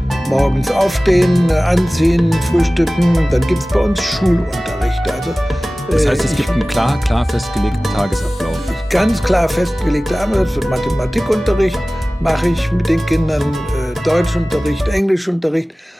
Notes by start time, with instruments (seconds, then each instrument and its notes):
0.00 upright bass C2
0.10 cavaquinho E4 G4 C5, steel pan A5, closed hi-hat, high conga, low conga
0.25 upright bass G2, closed hi-hat
0.38 steel pan G5, kick, closed hi-hat
0.66 cavaquinho E4 G4 D5, steel pan G5, cross-stick, closed hi-hat
0.81 upright bass C2, cavaquinho E4 G4 C5, closed hi-hat
0.95 steel pan E5, kick, closed hi-hat
1.08 upright bass C2, cross-stick, high conga
1.22 cavaquinho E4 G4 C5, cross-stick, closed hi-hat, low conga
1.36 closed hi-hat, high conga
1.49 upright bass A1, steel pan G5, kick, closed hi-hat
1.77 cavaquinho E4 A4 C5, cross-stick, closed hi-hat, low conga
1.91 upright bass E2, closed hi-hat, high conga
2.05 kick, closed hi-hat
2.19 upright bass A1, cross-stick
2.32 cavaquinho E4 A4 C5, steel pan A5, closed hi-hat, high conga, low conga
2.46 upright bass E2, closed hi-hat
2.59 steel pan G5, kick, closed hi-hat
2.87 cavaquinho E4 A4 C5, steel pan G5, cross-stick, closed hi-hat
3.02 upright bass A1, cavaquinho E4 A4 C5, closed hi-hat
3.15 steel pan E5, kick, closed hi-hat
3.30 upright bass C2, high conga
3.42 cavaquinho E4 A4 C5, cross-stick, closed hi-hat, low conga
3.56 closed hi-hat, high conga
3.69 upright bass D2, steel pan D5, kick, closed hi-hat
3.98 cavaquinho F#4 A4 D5, steel pan E5, cross-stick, closed hi-hat, low conga
4.08 steel pan E5, closed hi-hat
4.12 upright bass A1, steel pan E5, high conga
4.21 steel pan E5
4.26 steel pan E5, kick, closed hi-hat
4.36 steel pan E5
4.40 upright bass D2, steel pan E5
4.51 cavaquinho F#4 A4 D5, steel pan E5, closed hi-hat, high conga, low conga
4.58 steel pan E5
4.65 upright bass A1, steel pan E5, closed hi-hat
4.81 steel pan F#5, kick, closed hi-hat
4.89 steel pan F#5
4.98 steel pan F#5
5.03 cavaquinho F#4, steel pan F#5
5.07 cavaquinho A4 D5, steel pan F#5, cross-stick, closed hi-hat
5.19 cavaquinho A4 D5, steel pan F#5, closed hi-hat
5.23 upright bass D2, cavaquinho F#4
5.36 steel pan D5, kick, closed hi-hat
5.50 upright bass D2, cross-stick, high conga
5.63 cavaquinho F#4 A4 D5, cross-stick, closed hi-hat, low conga
5.78 closed hi-hat, high conga
5.91 upright bass G1, steel pan D5, kick, closed hi-hat
6.18 cavaquinho G4 B4 D5, steel pan E5, cross-stick, closed hi-hat, low conga
6.33 upright bass D2, closed hi-hat, high conga
6.47 steel pan D5, kick, closed hi-hat
6.61 upright bass G1, cross-stick
6.74 cavaquinho G4 B4 D5, steel pan G5, closed hi-hat, high conga, low conga
6.85 upright bass D2, steel pan G5, closed hi-hat
6.92 steel pan G5
7.00 steel pan G5, kick, closed hi-hat
7.07 steel pan G5
7.14 steel pan G5
7.20 steel pan G5
7.28 cavaquinho G4 B4 D5, steel pan G5, cross-stick, closed hi-hat
7.34 steel pan G5
7.43 upright bass G1, cavaquinho G4 B4 D5, steel pan G5, closed hi-hat
7.51 steel pan G5
7.57 steel pan G5, kick, closed hi-hat
7.65 steel pan G5
7.71 upright bass G1, high conga
7.84 cavaquinho G4 B4 D5, cross-stick, closed hi-hat, low conga
7.99 closed hi-hat, high conga
8.12 upright bass G1, steel pan B4, kick, closed hi-hat, crash, low conga
8.40 steel pan D5, cross-stick, closed hi-hat
8.54 cavaquinho G4 B4 D5, closed hi-hat, high conga
8.68 steel pan E5, kick, closed hi-hat
8.95 upright bass D2, cavaquinho G4 B4 D5, steel pan D5, cross-stick, closed hi-hat, high conga, low conga
9.09 upright bass G1, cavaquinho G4 B4 D5, closed hi-hat
9.23 steel pan B4, kick, closed hi-hat
9.50 upright bass G1, cavaquinho G4 B4 D5, steel pan B4, cross-stick, closed hi-hat, high conga
9.65 cavaquinho G4 B4 D5, closed hi-hat
9.78 steel pan A4, kick, closed hi-hat
10.06 upright bass F#1, cavaquinho G4 B4 D5, cross-stick, closed hi-hat, high conga, low conga
10.20 closed hi-hat
10.34 upright bass E1, steel pan B4, kick, closed hi-hat, low conga
10.62 steel pan B4, cross-stick, closed hi-hat
10.76 cavaquinho E4 G#4 B4, closed hi-hat, high conga
10.90 kick, closed hi-hat
11.18 upright bass B1, cavaquinho E4 G#4 B4, steel pan D5, cross-stick, closed hi-hat, high conga, low conga
11.27 steel pan D5
11.31 upright bass E1, cavaquinho E4 G#4 B4, steel pan D5, closed hi-hat
11.42 steel pan D5
11.46 kick, closed hi-hat
11.51 steel pan D5
11.59 steel pan D5
11.73 upright bass E1, cavaquinho E4 G#4 B4, steel pan E5, cross-stick, closed hi-hat, high conga
11.88 cavaquinho E4 G#4 B4, closed hi-hat
12.02 kick, closed hi-hat
12.28 upright bass G#1, cavaquinho E4 G#4 B4, cross-stick, closed hi-hat, high conga, low conga
12.44 closed hi-hat
12.57 upright bass A1, steel pan C#5, kick, closed hi-hat, low conga
12.85 steel pan C#5, cross-stick, closed hi-hat
12.98 cavaquinho E4 A4 C#5, closed hi-hat, high conga
13.13 kick, closed hi-hat
13.39 upright bass E2, cavaquinho E4 A4 C#5, steel pan A4, cross-stick, closed hi-hat, high conga, low conga
13.49 cavaquinho E4, steel pan A4
13.53 upright bass A1, cavaquinho A4 C#5, closed hi-hat
13.57 steel pan A4
13.64 steel pan A4
13.68 kick, closed hi-hat
13.73 steel pan A4
13.79 steel pan A4
13.95 upright bass A1, cavaquinho E4 A4 C#5, steel pan E5, cross-stick, closed hi-hat, high conga
14.05 cavaquinho A4, steel pan E5
14.09 cavaquinho E4 C#5, steel pan E5, closed hi-hat
14.20 steel pan E5
14.24 steel pan E5, kick, closed hi-hat
14.36 steel pan E5
14.50 upright bass C#2, cavaquinho E4 A4 C#5, cross-stick, closed hi-hat, high conga, low conga
14.66 closed hi-hat
14.79 upright bass D2, steel pan D5, kick, closed hi-hat, low conga